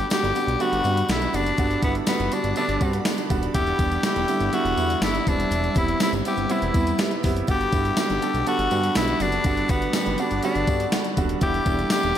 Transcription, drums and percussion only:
0.10 snare, closed hi-hat, tambourine
0.24 closed hi-hat
0.35 closed hi-hat, tambourine
0.48 closed hi-hat
0.60 closed hi-hat, tambourine
0.73 closed hi-hat
0.84 closed hi-hat, tambourine
0.97 closed hi-hat
1.09 snare, closed hi-hat, tambourine
1.21 closed hi-hat, tambourine
1.33 closed hi-hat, tambourine
1.46 closed hi-hat
1.57 kick, closed hi-hat, tambourine
1.71 closed hi-hat
1.82 kick, closed hi-hat, tambourine
1.95 closed hi-hat
2.06 snare, closed hi-hat, tambourine
2.20 closed hi-hat
2.32 closed hi-hat, tambourine
2.44 closed hi-hat, tambourine
2.56 closed hi-hat, tambourine
2.69 closed hi-hat
2.81 kick, closed hi-hat, tambourine
2.93 closed hi-hat
3.05 snare, closed hi-hat, tambourine
3.18 closed hi-hat
3.30 kick, closed hi-hat, tambourine
3.43 closed hi-hat
3.54 kick, closed hi-hat, tambourine
3.67 closed hi-hat
3.78 kick, closed hi-hat, tambourine
3.91 closed hi-hat, tambourine
4.03 snare, closed hi-hat, tambourine
4.16 closed hi-hat
4.28 closed hi-hat, tambourine
4.40 closed hi-hat, tambourine
4.53 closed hi-hat, tambourine
4.65 closed hi-hat
4.77 closed hi-hat, tambourine
4.90 closed hi-hat, tambourine
5.02 snare, closed hi-hat, tambourine
5.14 closed hi-hat, tambourine
5.27 kick, closed hi-hat, tambourine
5.40 closed hi-hat
5.51 closed hi-hat, tambourine
5.64 closed hi-hat
5.75 kick, closed hi-hat, tambourine
5.88 closed hi-hat
6.00 snare, closed hi-hat, tambourine
6.13 closed hi-hat
6.25 closed hi-hat, tambourine
6.37 closed hi-hat, tambourine
6.50 closed hi-hat, tambourine
6.62 closed hi-hat
6.74 kick, closed hi-hat, tambourine
6.87 closed hi-hat, tambourine
6.98 snare, closed hi-hat, tambourine
7.11 closed hi-hat
7.23 kick, open hi-hat, tambourine
7.36 closed hi-hat
7.47 kick, closed hi-hat, tambourine
7.61 closed hi-hat
7.72 kick, closed hi-hat, tambourine
7.85 closed hi-hat, tambourine
7.97 snare, closed hi-hat, tambourine
8.10 closed hi-hat
8.22 closed hi-hat, tambourine
8.34 closed hi-hat, tambourine
8.47 closed hi-hat, tambourine
8.59 closed hi-hat
8.71 closed hi-hat, tambourine
8.83 closed hi-hat, tambourine
8.95 snare, closed hi-hat, tambourine
9.08 closed hi-hat
9.20 closed hi-hat, tambourine
9.32 closed hi-hat
9.44 kick, closed hi-hat, tambourine
9.57 closed hi-hat
9.68 kick, closed hi-hat, tambourine
9.82 closed hi-hat
9.93 snare, closed hi-hat, tambourine
10.06 closed hi-hat
10.18 closed hi-hat, tambourine
10.30 closed hi-hat, tambourine
10.43 closed hi-hat, tambourine
10.55 closed hi-hat
10.67 kick, closed hi-hat, tambourine
10.80 closed hi-hat, tambourine
10.92 snare, closed hi-hat, tambourine
11.04 closed hi-hat, tambourine
11.17 kick, closed hi-hat, tambourine
11.29 closed hi-hat
11.41 kick, closed hi-hat, tambourine
11.54 closed hi-hat
11.65 kick, closed hi-hat, tambourine
11.79 closed hi-hat, tambourine
11.90 snare, closed hi-hat, tambourine
12.03 closed hi-hat

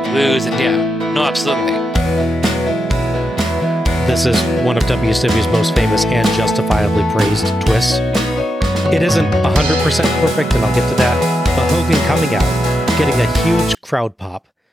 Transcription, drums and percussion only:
1.95 kick, open hi-hat
2.43 snare, open hi-hat
2.91 kick, open hi-hat
3.38 snare, open hi-hat
3.86 kick, open hi-hat
4.33 snare, open hi-hat
4.81 kick, open hi-hat
5.28 snare, open hi-hat
5.53 snare
5.76 kick, open hi-hat
6.24 snare, open hi-hat
6.71 kick, open hi-hat
7.19 snare, open hi-hat
7.44 snare
7.67 kick, open hi-hat
8.15 snare, open hi-hat
8.62 kick, snare
8.75 snare
8.86 high tom
8.97 high tom
9.09 mid tom
9.20 mid tom
9.32 floor tom
9.44 floor tom
9.55 kick, crash
9.79 open hi-hat
10.03 snare, open hi-hat
10.27 open hi-hat
10.51 kick, open hi-hat
10.74 open hi-hat
10.98 snare, open hi-hat
11.22 open hi-hat
11.46 kick, open hi-hat
11.69 open hi-hat
11.92 snare, open hi-hat
12.17 open hi-hat
12.40 kick, open hi-hat
12.64 open hi-hat
12.88 snare, open hi-hat
13.12 open hi-hat
13.35 kick, open hi-hat
13.59 open hi-hat

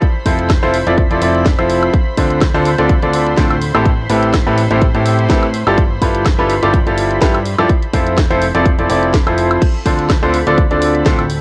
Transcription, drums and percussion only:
0.02 kick, closed hi-hat
0.26 kick, open hi-hat
0.39 closed hi-hat
0.50 kick, snare, closed hi-hat, high woodblock
0.74 open hi-hat
0.87 closed hi-hat
0.98 kick, closed hi-hat
1.11 closed hi-hat
1.22 open hi-hat
1.35 closed hi-hat
1.46 kick, snare, closed hi-hat
1.59 closed hi-hat, high woodblock
1.70 open hi-hat
1.83 closed hi-hat, high woodblock
1.94 kick, closed hi-hat
2.18 kick, open hi-hat
2.31 closed hi-hat
2.42 kick, snare, closed hi-hat, high woodblock
2.66 open hi-hat
2.79 closed hi-hat
2.90 kick, closed hi-hat
3.03 closed hi-hat
3.14 open hi-hat
3.27 closed hi-hat
3.38 kick, snare, closed hi-hat
3.51 closed hi-hat, high woodblock
3.62 open hi-hat
3.75 closed hi-hat, high woodblock
3.86 kick, closed hi-hat
4.10 open hi-hat
4.23 closed hi-hat
4.34 kick, snare, closed hi-hat, high woodblock
4.58 open hi-hat
4.71 closed hi-hat
4.82 kick, closed hi-hat
4.95 closed hi-hat
5.06 open hi-hat
5.19 closed hi-hat
5.30 kick, snare, closed hi-hat
5.43 closed hi-hat, high woodblock
5.54 open hi-hat
5.67 closed hi-hat, high woodblock
5.78 kick, closed hi-hat
6.02 kick, open hi-hat
6.15 closed hi-hat
6.26 kick, snare, closed hi-hat, high woodblock
6.50 open hi-hat
6.63 closed hi-hat
6.74 kick, closed hi-hat
6.87 closed hi-hat
6.98 open hi-hat
7.11 closed hi-hat
7.22 kick, snare, closed hi-hat
7.35 closed hi-hat, high woodblock
7.46 open hi-hat
7.59 closed hi-hat, high woodblock
7.70 kick, closed hi-hat
7.83 closed hi-hat
7.94 kick, open hi-hat
8.07 closed hi-hat
8.18 kick, snare, closed hi-hat, high woodblock
8.31 closed hi-hat
8.42 open hi-hat
8.55 closed hi-hat
8.66 kick, closed hi-hat
8.79 closed hi-hat
8.90 open hi-hat
9.03 closed hi-hat
9.14 kick, snare, closed hi-hat
9.27 closed hi-hat, high woodblock
9.38 open hi-hat
9.51 closed hi-hat, high woodblock
9.62 kick, closed hi-hat, crash
9.86 kick, open hi-hat
9.99 closed hi-hat
10.10 kick, snare, closed hi-hat, high woodblock
10.34 open hi-hat
10.47 closed hi-hat
10.58 kick, closed hi-hat
10.71 closed hi-hat
10.82 open hi-hat
10.95 closed hi-hat
11.06 kick, snare, closed hi-hat
11.19 closed hi-hat, high woodblock
11.30 open hi-hat

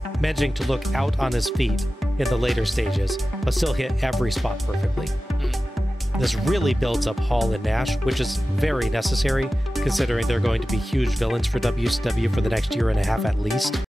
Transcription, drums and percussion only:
0.15 kick, mid tom
0.38 mid tom, open hi-hat
0.61 kick, snare
0.85 open hi-hat
1.08 kick
1.22 low bongo
1.32 open hi-hat
1.55 kick
1.79 open hi-hat
2.02 kick
2.25 open hi-hat
2.49 kick, snare
2.63 mid tom
2.72 open hi-hat
2.96 kick
3.10 low bongo
3.19 open hi-hat
3.43 kick
3.57 low bongo
3.66 open hi-hat
3.90 kick, mid tom
4.13 mid tom, open hi-hat
4.36 kick, snare
4.60 open hi-hat
4.83 kick
4.97 low bongo
5.07 open hi-hat
5.30 kick
5.44 low bongo
5.54 open hi-hat
5.77 kick
6.00 open hi-hat
6.24 kick, snare
6.38 mid tom
6.47 open hi-hat
6.71 kick
6.85 low bongo
6.94 open hi-hat
7.18 kick
7.32 low bongo
7.41 open hi-hat
7.65 kick, mid tom
7.88 mid tom, open hi-hat
8.11 kick, snare
8.35 open hi-hat
8.58 kick
8.72 low bongo
8.82 open hi-hat
9.05 kick
9.29 open hi-hat
9.52 kick
9.76 open hi-hat
9.99 kick, snare
10.13 mid tom
10.22 open hi-hat
10.46 kick
10.60 low bongo
10.69 open hi-hat
10.93 kick
11.07 low bongo
11.16 open hi-hat
11.40 kick, mid tom
11.63 mid tom, open hi-hat
11.86 kick, snare
12.10 open hi-hat
12.33 kick
12.47 low bongo
12.57 open hi-hat
12.80 kick
13.04 open hi-hat
13.27 kick
13.50 open hi-hat
13.74 kick, snare

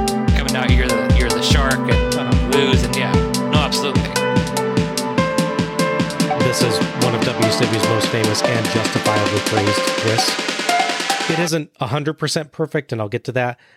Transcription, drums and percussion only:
0.08 closed hi-hat
0.28 kick, snare
0.49 closed hi-hat
0.69 kick, snare
0.89 closed hi-hat
1.10 kick, snare
1.20 closed hi-hat
1.30 closed hi-hat
1.50 kick, snare
1.71 closed hi-hat
1.91 kick, snare
2.12 closed hi-hat
2.32 kick, snare
2.53 closed hi-hat
2.73 kick, snare
2.84 closed hi-hat
2.93 closed hi-hat
3.14 kick, snare
3.34 closed hi-hat
3.55 kick, snare
3.75 closed hi-hat
3.95 kick, snare
4.16 closed hi-hat
4.36 kick, snare
4.47 closed hi-hat
4.57 closed hi-hat
4.77 kick, snare
4.97 closed hi-hat
5.18 kick, snare
5.38 snare, closed hi-hat
5.59 kick, snare
5.79 snare, closed hi-hat
6.00 kick, snare
6.10 closed hi-hat
6.20 snare, closed hi-hat
6.31 low woodblock
6.40 kick, snare
6.61 snare, closed hi-hat
6.81 kick, snare
7.02 snare, closed hi-hat
7.22 kick, snare
7.42 snare, closed hi-hat
7.63 kick, snare
7.73 closed hi-hat
7.83 snare, closed hi-hat
8.04 kick, snare
8.24 snare, closed hi-hat
8.44 kick, snare
8.55 snare
8.65 snare, closed hi-hat
8.75 snare
8.85 kick, snare
8.96 snare
9.06 snare, closed hi-hat
9.16 snare
9.26 kick, snare
9.37 snare, closed hi-hat
9.46 snare, closed hi-hat
9.57 snare, low woodblock
9.67 kick, snare
9.77 snare
9.87 snare, closed hi-hat
9.98 snare
10.08 kick, snare
10.18 snare, low woodblock
10.28 snare, closed hi-hat
10.39 snare
10.48 kick, snare
10.59 snare
10.69 snare, closed hi-hat
10.79 snare, low woodblock
10.89 kick, snare
11.00 snare, closed hi-hat
11.10 snare, closed hi-hat
11.20 snare
11.30 snare
11.41 high tom

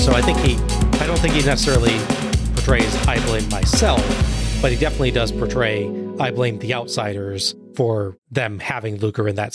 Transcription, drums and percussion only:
0.11 snare, closed hi-hat
0.23 closed hi-hat
0.35 snare, closed hi-hat, high conga
0.46 kick, closed hi-hat
0.48 closed hi-hat
0.58 closed hi-hat
0.69 closed hi-hat
0.81 kick, closed hi-hat, high conga
0.93 snare, closed hi-hat
1.05 closed hi-hat
1.16 closed hi-hat
1.28 snare, closed hi-hat, low conga
1.40 closed hi-hat
1.51 closed hi-hat, high conga
1.63 closed hi-hat, open hi-hat
1.75 kick, closed hi-hat
1.86 snare, closed hi-hat
1.98 closed hi-hat
2.10 snare, closed hi-hat, low conga
2.21 closed hi-hat, high conga
2.33 kick, closed hi-hat
2.45 closed hi-hat
2.57 closed hi-hat
2.69 kick, closed hi-hat, high conga
2.80 snare, closed hi-hat
2.92 snare, closed hi-hat
3.03 kick, closed hi-hat
3.15 snare, closed hi-hat, low conga
3.27 closed hi-hat
3.39 closed hi-hat, high conga
3.51 closed hi-hat
3.63 kick, closed hi-hat
3.73 snare, closed hi-hat
3.86 closed hi-hat
3.97 snare, closed hi-hat, high conga
4.09 snare, closed hi-hat, high conga
4.21 kick, open hi-hat

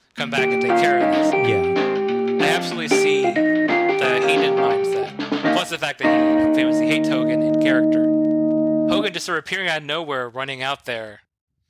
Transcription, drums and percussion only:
0.18 kick, ride
0.37 kick, ride
0.50 hi-hat pedal
0.69 ride
0.81 kick, ride
1.00 kick, ride
1.12 kick, snare, hi-hat pedal, ride
1.32 ride
1.44 kick, ride
1.63 ride
1.76 kick, snare, hi-hat pedal, ride
1.95 ride
2.08 kick, ride
2.27 ride
2.39 kick, snare, hi-hat pedal, ride
2.59 ride
2.71 kick, ride
2.91 snare, ride
3.03 hi-hat pedal
3.23 ride
3.35 kick, ride
3.55 ride
3.68 kick, snare, hi-hat pedal, ride
3.88 snare, ride
4.01 kick, ride
4.22 ride
4.36 kick, snare, hi-hat pedal, ride
4.57 ride
4.70 kick, ride
4.92 ride
5.06 hi-hat pedal
5.19 snare
5.32 snare
5.44 kick, snare
6.04 kick, crash

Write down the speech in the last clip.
come back and take care of this. Yeah. I absolutely see the Heenan mindset. Plus the fact that he, you know, famously hates Hogan in character. Hogan just sort of appearing out of nowhere, running out there.